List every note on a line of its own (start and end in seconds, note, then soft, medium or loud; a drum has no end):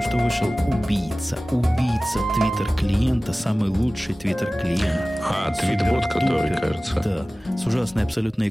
0.00 0.39 G#3 medium
0.00 0.39 C#4 medium
0.00 0.39 F4 medium
0.00 1.10 F5 loud
0.04 0.38 A#1 loud
0.04 0.54 A#2 medium
0.04 pandeiro medium
0.04 shaker medium
0.04 surdo medium
0.19 pandeiro soft
0.19 tamborim medium
0.19 shaker soft
0.30 pandeiro medium
0.30 tamborim medium
0.42 0.54 A#2 loud
0.42 0.65 G#3 medium
0.42 0.65 C#4 medium
0.42 0.65 F4 medium
0.42 pandeiro medium
0.42 tamborim medium
0.42 shaker medium
0.42 surdo soft
0.58 1.02 A#1 medium
0.58 1.07 F3 medium
0.58 pandeiro medium
0.58 shaker medium
0.58 surdo loud
0.72 1.06 G#3 medium
0.72 1.07 C#4 medium
0.72 1.07 F4 medium
0.72 pandeiro soft
0.72 tamborim loud
0.72 shaker soft
0.83 pandeiro medium
0.83 tamborim medium
0.83 shaker medium
0.96 pandeiro medium
0.96 shaker medium
0.96 surdo soft
1.10 1.55 D#2 medium
1.10 1.60 D#3 medium
1.10 1.25 C#4 medium
1.10 1.26 F#4 medium
1.10 1.26 A#4 medium
1.10 pandeiro medium
1.10 tamborim medium
1.10 shaker medium
1.10 surdo medium
1.25 pandeiro soft
1.25 shaker soft
1.25 surdo soft
1.35 1.71 C#4 medium
1.35 1.71 F#4 medium
1.35 1.71 A#4 medium
1.35 pandeiro medium
1.35 shaker medium
1.48 pandeiro medium
1.48 tamborim medium
1.48 shaker medium
1.48 surdo soft
1.63 2.08 D#2 medium
1.63 2.13 A#2 medium
1.63 1.78 F#5 medium
1.63 pandeiro medium
1.63 tamborim medium
1.63 shaker medium
1.63 surdo loud
1.76 2.11 C#4 medium
1.76 2.11 F#4 medium
1.76 2.12 A#4 medium
1.76 1.89 G5 medium
1.76 pandeiro soft
1.76 tamborim medium
1.76 shaker soft
1.87 2.02 G#5 medium
1.87 pandeiro medium
2.00 2.16 A#5 medium
2.00 pandeiro medium
2.00 tamborim medium
2.00 shaker medium
2.15 2.49 G#1 loud
2.15 2.65 G#3 medium
2.15 2.31 D#4 medium
2.15 2.31 F#4 medium
2.15 2.31 C5 medium
2.15 2.68 C6 medium
2.15 pandeiro medium
2.15 shaker medium
2.15 surdo medium
2.30 pandeiro soft
2.30 tamborim medium
2.30 shaker soft
2.40 2.76 D#4 medium
2.40 2.76 F#4 medium
2.40 2.77 C5 medium
2.40 pandeiro medium
2.40 tamborim loud
2.53 2.65 G#2 medium
2.53 pandeiro medium
2.53 shaker medium
2.53 surdo soft
2.67 2.92 G#1 medium
2.67 3.18 D#3 medium
2.67 pandeiro medium
2.67 shaker medium
2.67 surdo loud
2.82 3.17 D#4 medium
2.82 3.17 F#4 medium
2.82 3.17 C5 medium
2.82 surdo loud
2.82 pandeiro soft
2.82 shaker soft
2.93 3.18 A#1 medium
2.93 pandeiro medium
2.93 surdo medium
3.07 pandeiro medium
3.07 shaker medium
3.07 surdo medium
3.21 3.71 A#2 medium
3.21 3.43 G#3 soft
3.21 3.43 C#4 medium
3.21 3.43 F4 medium
3.21 pandeiro medium
3.21 surdo soft
3.36 pandeiro soft
3.46 3.82 G#3 medium
3.46 3.82 C#4 soft
3.46 3.82 F4 medium
3.46 pandeiro medium
3.59 pandeiro soft
3.74 4.24 F3 medium
3.74 pandeiro medium
3.74 surdo medium
3.88 4.23 G#3 soft
3.88 4.23 C#4 medium
3.88 4.24 F4 soft
3.88 pandeiro soft
4.00 pandeiro medium
4.12 pandeiro medium
4.27 4.77 A#2 medium
4.27 4.49 G#3 soft
4.27 4.49 C#4 soft
4.27 4.50 F4 medium
4.27 4.32 D#5 medium
4.27 pandeiro medium
4.27 surdo soft
4.31 4.53 C5 medium
4.41 pandeiro soft
4.51 4.88 G#3 soft
4.51 4.88 C#4 soft
4.51 4.88 F4 medium
4.51 4.79 C#5 medium
4.51 pandeiro medium
4.51 surdo medium
4.64 pandeiro medium
4.80 5.30 F3 medium
4.80 5.29 D#5 medium
4.80 pandeiro medium
4.80 surdo medium
4.93 5.29 G#3 medium
4.93 5.29 C#4 medium
4.93 5.29 F4 medium
4.93 pandeiro soft
5.05 pandeiro medium
5.17 pandeiro medium
5.32 5.83 C#3 medium
5.32 5.67 G#3 medium
5.32 5.67 B3 medium
5.32 5.67 F4 medium
5.32 7.14 F5 medium
5.32 pandeiro medium
5.32 surdo medium
5.46 pandeiro soft
5.58 pandeiro medium
5.70 pandeiro medium
5.85 6.36 G#2 medium
5.85 6.22 G#3 soft
5.85 6.22 B3 medium
5.85 6.22 F4 medium
5.85 pandeiro medium
5.85 surdo loud
6.00 pandeiro soft
6.11 pandeiro medium
6.23 6.47 G#3 medium
6.23 6.47 B3 medium
6.23 6.48 F4 medium
6.23 pandeiro soft
6.38 6.89 C#3 medium
6.38 pandeiro medium
6.38 surdo medium
6.53 6.61 G#3 soft
6.53 6.62 B3 medium
6.53 6.62 F4 medium
6.53 pandeiro soft
6.64 6.99 G#3 soft
6.64 7.00 B3 soft
6.64 7.00 F4 medium
6.64 pandeiro medium
6.77 pandeiro medium
6.91 7.42 G#2 medium
6.91 pandeiro medium
6.91 surdo medium
7.05 pandeiro soft
7.17 7.33 G#3 soft
7.17 7.33 B3 soft
7.17 7.34 F4 medium
7.17 pandeiro medium
7.29 pandeiro medium
7.45 7.95 F#3 medium
7.45 7.93 A#3 medium
7.45 7.94 C#4 medium
7.45 7.94 F4 medium
7.45 pandeiro medium
7.45 surdo soft
7.58 pandeiro soft
7.69 pandeiro medium
7.82 pandeiro soft
7.98 8.14 C#3 medium
7.98 8.14 A#3 soft
7.98 8.14 C#4 soft
7.98 8.14 F4 medium
7.98 pandeiro medium
7.98 surdo medium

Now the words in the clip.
что вышел убийца. Убийца твиттер-клиента, самый лучший твиттер-клиент. А, твитбот, который, кажется. Да, с ужасной абсолютной